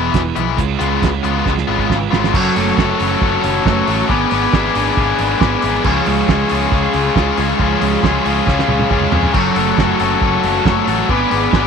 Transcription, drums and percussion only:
0.14 kick loud
0.14 snare loud
0.14 closed hi-hat medium
0.36 closed hi-hat medium
0.58 kick medium
0.58 closed hi-hat medium
0.81 closed hi-hat medium
1.02 kick loud
1.02 snare medium
1.02 closed hi-hat medium
1.24 closed hi-hat medium
1.46 kick loud
1.46 snare medium
1.58 snare medium
1.79 kick medium
1.90 kick medium
1.90 snare medium
2.13 snare loud
2.24 snare medium
2.34 kick loud
2.34 crash loud
2.56 open hi-hat medium
2.78 kick medium
2.78 snare loud
3.00 open hi-hat medium
3.22 kick loud
3.44 open hi-hat medium
3.66 kick loud
3.66 snare loud
3.88 open hi-hat medium
4.09 kick loud
4.31 open hi-hat medium
4.53 kick loud
4.53 snare loud
4.75 open hi-hat medium
4.97 kick loud
5.19 open hi-hat medium
5.41 kick loud
5.41 snare loud
5.62 open hi-hat medium
5.84 kick loud
5.84 crash loud
6.06 open hi-hat medium
6.28 kick loud
6.28 snare loud
6.49 open hi-hat medium
6.72 kick loud
6.93 open hi-hat medium
7.16 kick loud
7.16 snare loud
7.37 open hi-hat medium
7.59 kick loud
7.82 open hi-hat medium
8.03 kick loud
8.03 snare loud
8.26 open hi-hat medium
8.47 kick loud
8.47 snare medium
8.59 snare medium
8.68 high tom medium
8.80 high tom medium
8.90 kick loud
8.90 mid tom medium
9.02 mid tom medium
9.12 floor tom loud
9.23 floor tom medium
9.34 kick loud
9.34 crash loud
9.56 open hi-hat medium
9.78 kick medium
9.78 snare loud
10.00 open hi-hat medium
10.22 kick loud
10.44 snare soft
10.44 open hi-hat medium
10.65 kick loud
10.65 snare loud
10.88 open hi-hat medium
11.09 kick loud
11.31 open hi-hat medium
11.53 kick loud
11.53 snare loud

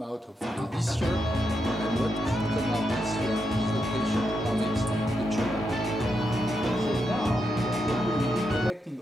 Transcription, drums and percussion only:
0.41 snare medium
0.57 high tom medium
0.72 mid tom medium
0.87 floor tom medium
1.03 kick loud
1.03 closed hi-hat medium
1.35 closed hi-hat medium
1.49 closed hi-hat medium
1.64 snare loud
1.64 closed hi-hat medium
1.96 closed hi-hat medium
2.27 kick loud
2.27 closed hi-hat medium
2.58 closed hi-hat medium
2.74 closed hi-hat medium
2.89 snare loud
2.89 closed hi-hat medium
3.21 closed hi-hat soft
3.36 closed hi-hat medium
3.51 kick medium
3.51 closed hi-hat medium
3.83 closed hi-hat medium
4.14 snare loud
4.14 closed hi-hat medium
4.45 closed hi-hat medium
4.75 kick loud
4.75 closed hi-hat medium
5.07 closed hi-hat medium
5.37 snare loud
5.37 closed hi-hat medium
5.69 closed hi-hat medium
5.84 closed hi-hat medium
6.00 kick loud
6.00 closed hi-hat medium
6.32 closed hi-hat medium
6.47 closed hi-hat medium
6.63 snare loud
6.63 closed hi-hat medium
6.94 closed hi-hat medium
7.25 kick loud
7.25 closed hi-hat medium
7.57 closed hi-hat medium
7.72 closed hi-hat medium
7.88 snare loud
7.88 closed hi-hat medium
8.20 closed hi-hat medium
8.35 closed hi-hat medium
8.50 kick loud
8.50 closed hi-hat medium

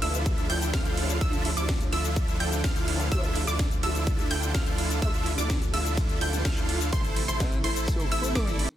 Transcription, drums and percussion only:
0.02 open hi-hat loud
0.02 ride medium
0.14 closed hi-hat soft
0.14 shaker medium
0.26 kick loud
0.26 closed hi-hat medium
0.26 ride medium
0.26 shaker medium
0.38 closed hi-hat soft
0.38 shaker soft
0.50 open hi-hat loud
0.50 ride medium
0.62 closed hi-hat soft
0.62 shaker medium
0.73 kick loud
0.73 snare loud
0.73 open hi-hat medium
0.73 ride medium
0.73 shaker medium
0.85 snare soft
0.85 closed hi-hat soft
0.85 shaker soft
0.97 open hi-hat loud
0.97 ride medium
1.09 closed hi-hat soft
1.09 shaker medium
1.21 kick loud
1.21 closed hi-hat medium
1.21 ride medium
1.21 shaker medium
1.33 closed hi-hat soft
1.33 shaker soft
1.45 open hi-hat loud
1.45 ride medium
1.58 shaker medium
1.69 kick loud
1.69 snare loud
1.69 closed hi-hat medium
1.69 ride medium
1.69 shaker medium
1.81 closed hi-hat soft
1.81 shaker soft
1.93 open hi-hat loud
1.93 ride medium
2.04 closed hi-hat soft
2.04 shaker medium
2.16 kick loud
2.16 closed hi-hat medium
2.16 ride medium
2.16 shaker medium
2.28 closed hi-hat soft
2.28 shaker soft
2.40 open hi-hat loud
2.40 ride medium
2.52 snare soft
2.52 closed hi-hat soft
2.52 shaker medium
2.64 kick loud
2.64 snare loud
2.64 closed hi-hat medium
2.64 ride medium
2.64 shaker medium
2.76 closed hi-hat soft
2.76 shaker soft
2.88 open hi-hat loud
2.88 ride medium
3.00 closed hi-hat soft
3.00 shaker medium
3.12 kick loud
3.12 closed hi-hat medium
3.12 ride medium
3.12 shaker medium
3.24 closed hi-hat soft
3.24 shaker soft
3.35 open hi-hat loud
3.35 ride medium
3.48 shaker medium
3.59 kick loud
3.59 snare loud
3.59 closed hi-hat medium
3.59 ride medium
3.59 shaker medium
3.71 closed hi-hat soft
3.71 shaker soft
3.83 open hi-hat loud
3.83 ride medium
3.95 closed hi-hat soft
3.95 shaker medium
4.07 kick loud
4.07 closed hi-hat medium
4.07 ride medium
4.07 shaker medium
4.19 closed hi-hat soft
4.19 shaker soft
4.31 open hi-hat loud
4.31 ride medium
4.43 closed hi-hat soft
4.43 shaker medium
4.54 kick loud
4.54 snare loud
4.54 open hi-hat medium
4.54 ride medium
4.54 shaker medium
4.66 snare soft
4.66 closed hi-hat soft
4.66 shaker soft
4.78 open hi-hat loud
4.78 ride medium
4.90 closed hi-hat soft
4.90 shaker medium
5.02 kick loud
5.02 closed hi-hat medium
5.02 ride medium
5.02 shaker medium
5.14 closed hi-hat soft
5.14 shaker soft
5.26 open hi-hat loud
5.26 ride medium
5.38 closed hi-hat soft
5.38 shaker medium
5.50 kick loud
5.50 snare loud
5.50 closed hi-hat medium
5.50 ride medium
5.50 shaker medium
5.62 closed hi-hat soft
5.62 shaker soft
5.74 open hi-hat loud
5.74 ride medium
5.86 closed hi-hat soft
5.86 shaker medium
5.97 kick loud
5.97 closed hi-hat medium
5.97 ride medium
5.97 shaker medium
6.09 closed hi-hat soft
6.09 shaker soft
6.21 open hi-hat loud
6.21 ride medium
6.33 snare soft
6.33 closed hi-hat soft
6.33 shaker medium
6.45 kick loud
6.45 snare loud
6.45 closed hi-hat medium
6.45 ride medium
6.45 shaker medium
6.57 closed hi-hat soft
6.57 shaker soft
6.69 open hi-hat loud
6.69 ride medium
6.81 closed hi-hat soft
6.81 shaker medium
6.93 kick loud
6.93 closed hi-hat medium
6.93 ride medium
6.93 shaker medium
7.05 closed hi-hat soft
7.05 shaker soft
7.16 open hi-hat loud
7.16 ride medium
7.29 shaker medium
7.40 kick loud
7.40 snare loud
7.40 closed hi-hat medium
7.40 ride medium
7.40 shaker medium
7.52 closed hi-hat soft
7.52 shaker soft
7.64 open hi-hat loud
7.64 ride medium
7.76 closed hi-hat soft
7.76 shaker medium
7.88 kick loud
7.88 closed hi-hat medium
7.88 ride medium
7.88 shaker medium
8.00 closed hi-hat soft
8.00 shaker soft
8.12 open hi-hat loud
8.12 ride medium
8.24 closed hi-hat soft
8.24 shaker medium
8.35 kick loud
8.35 snare loud
8.35 open hi-hat medium
8.35 ride medium
8.35 shaker medium
8.47 snare soft
8.47 closed hi-hat soft
8.47 shaker soft
8.59 open hi-hat loud
8.59 ride medium

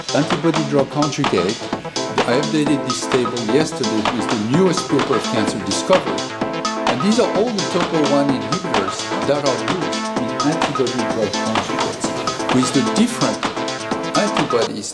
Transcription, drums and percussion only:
0.09 open hi-hat medium
0.09 ride medium
0.20 snare medium
0.31 kick loud
0.31 snare loud
0.31 clap loud
0.31 ride medium
0.55 snare soft
0.55 clap medium
0.55 open hi-hat medium
0.55 ride medium
0.79 kick loud
0.79 ride medium
0.90 snare soft
1.02 kick medium
1.02 open hi-hat loud
1.02 ride medium
1.02 high woodblock medium
1.25 kick loud
1.25 snare loud
1.25 clap loud
1.25 ride medium
1.37 snare loud
1.37 ride medium
1.37 high woodblock medium
1.49 open hi-hat medium
1.49 ride medium
1.61 snare soft
1.73 kick loud
1.73 ride medium
1.84 ride soft
1.96 open hi-hat loud
1.96 ride medium
2.19 kick loud
2.19 snare loud
2.19 clap loud
2.19 ride medium
2.31 snare medium
2.43 open hi-hat medium
2.43 ride medium
2.55 ride soft
2.66 kick loud
2.66 ride medium
2.90 open hi-hat loud
2.90 ride medium
2.90 high woodblock medium
3.12 kick loud
3.12 snare loud
3.12 clap loud
3.12 ride medium
3.25 snare soft
3.25 high woodblock medium
3.37 open hi-hat medium
3.37 ride medium
3.60 kick loud
3.60 open hi-hat medium
3.72 ride soft
3.84 open hi-hat loud
3.84 ride medium
3.96 snare medium
4.06 kick loud
4.06 snare loud
4.06 clap loud
4.06 ride medium
4.30 snare soft
4.30 clap medium
4.30 open hi-hat medium
4.30 ride medium
4.53 kick loud
4.53 ride medium
4.66 snare soft
4.77 kick medium
4.77 open hi-hat loud
4.77 ride medium
4.77 high woodblock medium
5.00 kick loud
5.00 snare medium
5.00 clap loud
5.00 ride medium
5.07 snare medium
5.07 ride medium
5.12 snare medium
5.12 ride medium
5.12 high woodblock medium
5.19 snare medium
5.19 ride medium
5.24 open hi-hat medium
5.24 ride medium
5.36 snare soft
5.47 kick loud
5.47 ride medium
5.60 ride soft
5.71 open hi-hat loud
5.71 ride medium
5.94 kick loud
5.94 snare loud
5.94 clap loud
5.94 ride medium
6.06 snare medium
6.18 open hi-hat medium
6.18 ride medium
6.30 ride soft
6.41 kick loud
6.41 ride medium
6.65 open hi-hat loud
6.65 ride medium
6.65 high woodblock medium
6.88 kick loud
6.88 snare loud
6.88 clap loud
6.88 ride medium
7.00 snare soft
7.00 high woodblock medium
7.12 open hi-hat medium
7.12 ride medium
7.35 kick loud
7.35 open hi-hat medium
7.47 ride soft
7.58 open hi-hat loud
7.58 ride medium
7.70 snare medium
7.81 kick loud
7.81 snare loud
7.81 clap loud
7.81 ride medium
8.05 snare soft
8.05 clap medium
8.05 open hi-hat medium
8.05 ride medium
8.29 kick loud
8.29 ride medium
8.40 snare soft
8.52 kick medium
8.52 open hi-hat loud
8.52 ride medium
8.52 high woodblock medium
8.75 kick loud
8.75 snare loud
8.75 clap loud
8.75 ride medium
8.88 snare medium
8.88 high woodblock medium
8.99 open hi-hat medium
8.99 ride medium
9.11 snare soft
9.22 kick loud
9.22 ride medium
9.22 shaker medium
9.34 ride soft
9.34 shaker soft
9.46 open hi-hat loud
9.46 ride medium
9.58 shaker medium
9.69 kick loud
9.69 snare loud
9.69 clap loud
9.69 ride medium
9.69 shaker medium
9.82 snare medium
9.82 shaker soft
9.92 open hi-hat medium
9.92 ride medium
10.05 ride soft
10.05 shaker medium
10.16 kick loud
10.16 ride loud
10.16 shaker medium
10.28 shaker soft
10.40 open hi-hat loud
10.40 ride medium
10.40 high woodblock medium
10.52 shaker medium
10.63 kick loud
10.63 snare loud
10.63 clap loud
10.63 ride medium
10.63 shaker medium
10.75 snare soft
10.75 high woodblock medium
10.75 shaker soft
10.87 open hi-hat medium
10.87 ride medium
10.99 shaker medium
11.10 kick loud
11.10 open hi-hat medium
11.10 shaker medium
11.22 ride soft
11.22 shaker soft
11.33 open hi-hat loud
11.33 ride medium
11.45 snare medium
11.45 shaker medium
11.56 kick loud
11.56 snare loud
11.56 clap loud
11.56 ride medium
11.56 shaker medium
11.69 shaker soft
11.80 snare soft
11.80 clap medium
11.80 open hi-hat medium
11.80 ride medium
11.93 shaker medium
12.04 kick loud
12.04 ride medium
12.04 shaker medium
12.16 snare soft
12.16 shaker soft
12.27 kick medium
12.27 open hi-hat medium
12.27 ride medium
12.27 high woodblock medium
12.39 shaker medium
12.50 kick loud
12.50 snare medium
12.50 clap loud
12.50 ride medium
12.50 shaker medium
12.57 snare medium
12.57 ride medium
12.63 snare medium
12.63 ride medium
12.63 high woodblock medium
12.63 shaker soft
12.68 snare medium
12.68 ride medium
12.74 open hi-hat medium
12.74 ride medium
12.86 snare medium
12.86 shaker medium
12.97 kick loud
12.97 ride loud
12.97 shaker medium
13.10 ride soft
13.10 shaker soft
13.21 open hi-hat loud
13.21 ride medium
13.33 shaker medium
13.44 kick loud
13.44 snare loud
13.44 clap loud
13.44 ride medium
13.44 shaker medium
13.56 snare medium
13.56 shaker soft
13.68 open hi-hat medium
13.68 ride medium
13.79 ride soft
13.79 shaker medium
13.91 kick loud
13.91 ride medium
13.91 shaker medium
14.04 shaker soft
14.15 open hi-hat loud
14.15 ride medium
14.15 high woodblock medium
14.27 shaker medium
14.38 kick loud
14.38 snare loud
14.38 clap loud
14.38 ride medium
14.38 shaker medium
14.50 snare soft
14.50 high woodblock medium
14.50 shaker soft
14.61 snare loud
14.61 open hi-hat medium
14.61 ride medium

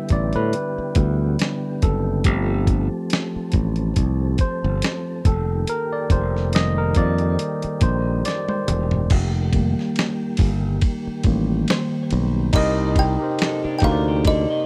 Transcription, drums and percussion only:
0.09 kick medium
0.09 closed hi-hat medium
0.33 closed hi-hat soft
0.53 closed hi-hat medium
0.95 kick medium
0.95 closed hi-hat medium
1.39 snare loud
1.39 closed hi-hat medium
1.82 kick medium
1.82 closed hi-hat medium
2.24 kick loud
2.24 closed hi-hat medium
2.67 kick medium
2.67 closed hi-hat medium
3.10 snare loud
3.10 closed hi-hat medium
3.52 kick medium
3.52 closed hi-hat medium
3.76 closed hi-hat soft
3.96 kick medium
3.96 closed hi-hat medium
4.38 kick medium
4.38 closed hi-hat medium
4.82 snare loud
4.82 closed hi-hat medium
5.25 kick loud
5.25 closed hi-hat medium
5.67 closed hi-hat medium
6.10 kick medium
6.10 closed hi-hat medium
6.36 snare soft
6.53 snare loud
6.53 closed hi-hat medium
6.95 kick medium
6.95 closed hi-hat medium
7.18 closed hi-hat soft
7.39 closed hi-hat medium
7.62 closed hi-hat medium
7.81 kick medium
7.81 closed hi-hat medium
8.25 snare medium
8.25 closed hi-hat loud
8.48 high tom medium
8.68 closed hi-hat medium
8.68 mid tom medium
8.91 floor tom loud
9.10 kick loud
9.10 crash medium
9.10 ride medium
9.53 kick medium
9.53 ride medium
9.79 snare soft
9.96 snare loud
9.96 ride medium
10.37 kick medium
10.37 open hi-hat medium
10.37 ride medium
10.81 kick medium
10.81 ride medium
11.23 kick medium
11.23 ride medium
11.68 snare loud
11.68 ride medium
12.11 ride medium
12.53 kick loud
12.53 crash loud
12.53 ride medium
12.96 kick medium
12.96 ride medium
13.39 snare loud
13.39 ride medium
13.80 kick medium
13.80 ride medium
14.25 kick medium
14.25 ride medium

